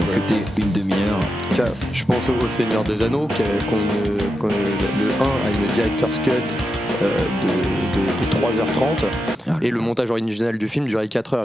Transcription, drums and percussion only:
0.02 kick medium
0.02 open hi-hat medium
0.31 snare loud
0.31 open hi-hat soft
0.47 kick medium
0.62 kick medium
0.62 open hi-hat medium
0.91 snare loud
0.91 open hi-hat medium
1.07 kick medium
1.22 kick medium
1.22 open hi-hat soft
1.51 snare loud
1.51 open hi-hat medium
1.66 kick medium
1.81 kick medium
1.81 open hi-hat medium
2.11 snare loud
2.11 open hi-hat medium
2.26 kick medium
2.41 kick medium
2.41 open hi-hat medium
2.71 snare loud
2.71 open hi-hat medium
2.86 kick medium
3.00 kick medium
3.00 open hi-hat medium
3.30 snare loud
3.30 open hi-hat medium
3.45 kick medium
3.60 kick medium
3.60 open hi-hat medium
3.89 snare loud
3.89 open hi-hat medium
4.05 kick medium
4.19 kick medium
4.19 snare medium
4.50 snare medium
4.65 snare medium
4.80 kick loud
4.80 crash loud
4.80 crash medium
4.94 crash medium
5.10 snare loud
5.10 crash medium
5.25 kick loud
5.25 crash medium
5.39 crash medium
5.54 kick medium
5.54 crash medium
5.69 snare loud
5.69 crash medium
5.84 kick loud
5.84 crash medium
5.99 crash medium
6.14 crash medium
6.30 snare loud
6.30 crash medium
6.44 crash medium
6.59 kick loud
6.59 crash medium
6.74 kick medium
6.74 crash medium
6.89 snare loud
6.89 crash medium
7.05 crash medium
7.19 kick loud
7.19 crash medium
7.34 crash medium
7.48 snare loud
7.48 crash medium
7.64 kick loud
7.64 crash medium
7.79 crash loud
7.93 kick medium
7.93 crash medium
8.08 snare loud
8.08 crash medium
8.23 kick loud
8.23 crash loud
8.39 crash medium
8.53 crash medium
8.68 snare loud
8.68 crash medium
8.84 crash medium
8.98 kick loud
8.98 crash medium
9.13 kick medium
9.13 crash medium
9.28 snare loud
9.28 crash medium

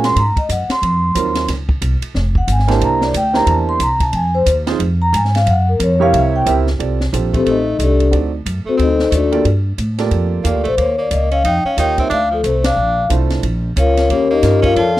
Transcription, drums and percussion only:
0.04 snare medium
0.04 ride medium
0.16 kick soft
0.16 ride medium
0.36 kick medium
0.36 ride soft
0.49 kick soft
0.49 hi-hat pedal medium
0.49 ride medium
0.70 snare medium
0.70 ride soft
0.82 kick soft
0.82 ride medium
1.15 kick soft
1.15 hi-hat pedal medium
1.15 ride medium
1.35 snare medium
1.35 ride medium
1.48 kick soft
1.48 snare soft
1.48 ride medium
1.69 kick medium
1.82 kick soft
1.82 hi-hat pedal medium
1.82 ride medium
2.02 ride medium
2.15 kick soft
2.15 snare soft
2.35 kick medium
2.48 kick soft
2.48 hi-hat pedal medium
2.48 ride medium
2.59 snare soft
2.68 snare medium
2.68 ride soft
2.81 kick soft
2.81 ride medium
3.01 snare medium
3.14 kick soft
3.14 hi-hat pedal medium
3.14 ride medium
3.34 snare medium
3.47 kick soft
3.47 ride medium
3.80 kick soft
3.80 hi-hat pedal medium
3.80 ride medium
4.00 kick medium
4.00 ride medium
4.13 kick soft
4.13 ride medium
4.46 kick soft
4.46 hi-hat pedal medium
4.46 ride medium
4.67 snare medium
4.67 ride soft
4.80 kick soft
4.80 ride medium
5.13 kick soft
5.13 hi-hat pedal medium
5.13 ride medium
5.25 snare soft
5.35 snare soft
5.35 ride medium
5.47 kick soft
5.47 ride medium
5.80 kick soft
5.80 hi-hat pedal medium
5.80 ride medium
6.13 kick soft
6.13 ride medium
6.46 kick soft
6.46 hi-hat pedal medium
6.46 ride medium
6.67 snare soft
6.80 kick soft
6.80 ride medium
7.01 snare soft
7.13 kick soft
7.13 hi-hat pedal medium
7.13 ride medium
7.34 kick soft
7.34 ride soft
7.46 kick soft
7.46 ride medium
7.79 kick soft
7.79 hi-hat pedal medium
7.79 ride medium
8.00 ride soft
8.12 kick soft
8.12 ride medium
8.46 kick soft
8.46 hi-hat pedal soft
8.46 ride medium
8.79 kick soft
8.79 ride medium
8.99 snare soft
9.12 kick soft
9.12 hi-hat pedal medium
9.12 ride medium
9.32 ride soft
9.45 kick soft
9.45 ride medium
9.78 kick soft
9.78 hi-hat pedal medium
9.78 ride medium
9.98 snare soft
9.98 ride soft
10.11 kick soft
10.11 ride medium
10.45 kick soft
10.45 hi-hat pedal medium
10.45 ride medium
10.65 ride soft
10.78 kick soft
10.78 ride medium
11.11 kick soft
11.11 hi-hat pedal medium
11.11 ride medium
11.31 ride soft
11.44 kick soft
11.44 ride medium
11.77 kick soft
11.77 hi-hat pedal medium
11.77 ride medium
11.98 kick soft
11.98 ride soft
12.11 kick soft
12.11 ride medium
12.44 kick soft
12.44 hi-hat pedal medium
12.44 ride medium
12.64 snare medium
12.64 ride medium
13.10 kick soft
13.10 hi-hat pedal medium
13.10 ride medium
13.30 snare soft
13.30 ride soft
13.43 kick soft
13.43 ride medium
13.76 kick soft
13.76 hi-hat pedal medium
13.76 ride medium
13.97 snare soft
13.97 ride soft
14.10 kick soft
14.10 ride medium
14.43 kick soft
14.43 snare soft
14.43 hi-hat pedal medium
14.43 ride medium
14.63 kick medium
14.63 ride soft
14.76 kick soft
14.76 ride medium

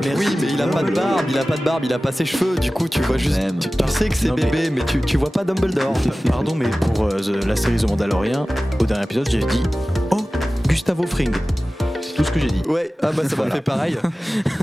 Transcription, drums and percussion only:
0.03 kick loud
0.03 open hi-hat loud
0.18 closed hi-hat medium
0.26 clap loud
0.41 closed hi-hat soft
0.49 open hi-hat medium
0.72 kick loud
0.72 closed hi-hat medium
0.87 cross-stick medium
0.95 open hi-hat loud
1.18 clap loud
1.18 closed hi-hat medium
1.33 closed hi-hat soft
1.41 open hi-hat medium
1.56 closed hi-hat medium
2.34 snare loud
2.57 kick loud
2.57 closed hi-hat medium
2.72 cross-stick medium
2.80 open hi-hat loud
2.95 clap medium
3.03 clap loud
3.03 closed hi-hat medium
3.18 closed hi-hat soft
3.26 kick loud
3.26 open hi-hat loud
3.41 closed hi-hat medium
3.49 closed hi-hat medium
3.72 open hi-hat loud
3.87 closed hi-hat medium
3.95 clap loud
4.10 kick loud
4.10 closed hi-hat medium
4.19 open hi-hat loud
4.42 kick loud
4.42 closed hi-hat medium
4.57 cross-stick medium
4.65 open hi-hat loud
4.80 clap medium
4.88 clap loud
4.88 closed hi-hat medium
5.03 closed hi-hat soft
5.11 kick loud
5.11 open hi-hat medium
5.26 closed hi-hat medium
5.34 closed hi-hat medium
5.57 kick medium
5.57 open hi-hat loud
5.72 closed hi-hat medium
5.80 clap loud
5.95 kick loud
5.95 closed hi-hat soft
6.03 open hi-hat medium
6.26 kick loud
6.26 closed hi-hat medium
6.41 cross-stick medium
6.49 open hi-hat loud
6.65 clap medium
6.72 clap loud
6.72 closed hi-hat medium
6.88 closed hi-hat soft
6.95 kick loud
6.95 open hi-hat medium
7.11 closed hi-hat medium
7.19 closed hi-hat medium
7.42 open hi-hat loud
7.57 closed hi-hat medium
7.65 clap loud
7.80 kick loud
7.80 closed hi-hat soft
7.88 open hi-hat medium
8.11 kick loud
8.11 closed hi-hat medium
8.26 cross-stick medium
8.34 open hi-hat loud
8.49 clap medium
8.57 clap loud
8.57 closed hi-hat medium
8.72 closed hi-hat soft
8.80 kick loud
8.80 open hi-hat medium
8.95 closed hi-hat medium
9.03 closed hi-hat medium
9.26 kick medium
9.26 open hi-hat loud
9.41 closed hi-hat medium
9.49 clap loud
9.64 kick loud
9.64 closed hi-hat medium
9.72 open hi-hat medium
9.95 kick loud
9.95 closed hi-hat medium
10.11 cross-stick medium
10.18 open hi-hat loud
10.34 clap medium
10.42 clap loud
10.42 closed hi-hat medium
10.57 closed hi-hat soft
10.65 kick loud
10.65 open hi-hat medium
10.80 closed hi-hat medium
10.88 closed hi-hat medium
11.11 open hi-hat loud
11.26 closed hi-hat medium
11.34 clap loud
11.49 kick loud
11.49 closed hi-hat medium
11.57 open hi-hat medium
11.80 kick loud
11.80 closed hi-hat medium
11.95 cross-stick medium
12.03 open hi-hat loud
12.18 clap medium
12.26 clap loud
12.26 closed hi-hat medium
12.41 closed hi-hat soft
12.49 kick loud
12.49 open hi-hat medium

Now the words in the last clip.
crois oui, mais c'est il a pas de barbe, il a pas de barbe, il a pas ses cheveux. Du coup, tu Quand vois juste, tu, tu sais que c'est mais- bébé, mais, tu, tu vois pas Dumbledore. Pardon, mais pour euh, The- la série The Mandalorian, au dernier épisode, j'ai dit Oh, Gustavo Fring. C'est tout ce que j'ai dit. ouais, ah bah ça m'a fait pareil.